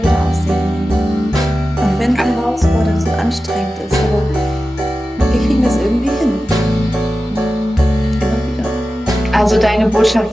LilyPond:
<<
  \new Staff \with { instrumentName = "Upright piano" } { \time 12/8 \key b \minor \tempo 4. = 47 <g' b' d'' fis''>8 <g' b' d'' fis''>8 <g' b' d'' fis''>8 <g' b' d'' e''>8 <g' b' d'' fis''>8 <g' b' d'' fis''>8 <g' b' d'' e''>8 <g' b' d'' fis''>8 <g' b' d'' fis''>8 <g' b' d'' fis''>8 <g' b' d'' fis''>8 <g' b' d'' fis''>8 | <fis' a' cis'' d''>8 <fis' a' cis'' d''>8 <fis' a' cis'' d''>8 <fis' a' cis'' d''>8 <fis' a' cis'' d''>8 <fis' a' cis'' d''>8 <fis' a' cis'' d''>8 <fis' a' cis'' d''>8 <fis' a' cis'' d''>8 <fis' a' cis'' e''>8 <fis' a' cis'' e''>8 <fis' a' cis'' d''>8 | }
  \new Staff \with { instrumentName = "Tonewheel organ" } { \time 12/8 \key b \minor << { r8 <ais b>8 a8 b8 d'8 e'8 <g e'>8 r4 a'8 <dis' e'>4 | d'4. b4 <gis a>4 b8 <ais b>4 r4 | } \\ { <e g d'>4. r1 r8 | <d a b>8 r4 <cis d a>8 r1 | } >> }
  \new Staff \with { instrumentName = "Fingered electric bass" } { \clef bass \time 12/8 \key b \minor e,4. d,4. e,4. cis,4. | b,,4. a,,4. cis,4. b,,4. | }
  \new DrumStaff \with { instrumentName = "Drums" } \drummode { \time 12/8 <bd cymr>8 cymr8 <bd cymr>8 <cymr sn>8 cymr8 cymr8 <bd cymr>8 cymr8 cymr8 <cymr sn>8 cymr8 cymr8 | <bd cymr>8 cymr8 cymr8 <cymr sn>8 cymr8 cymr8 <bd cymr>8 cymr8 cymr8 <cymr sn>8 cymr8 cymr8 | }
>>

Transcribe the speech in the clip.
wie der aussehen mag. Auch mhm. wenn es herausfordernd und anstrengend ist, aber wir kriegen das irgendwie hin. Immer wieder. Also deine Botschaft